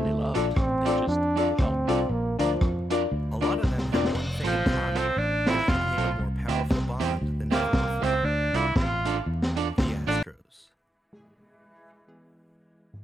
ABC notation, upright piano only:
X:1
M:4/4
L:1/16
Q:"Swing" 1/4=117
K:F
V:1 name="Upright piano"
z2 [DFAd] z [Ad]2 [DFAd] z3 [DFAd] z [Ad]2 [DFAd] z | z2 [DFBd] z3 [DFBd] z3 [DFBd] z3 [DFBd] z | z16 | z16 |
z16 |]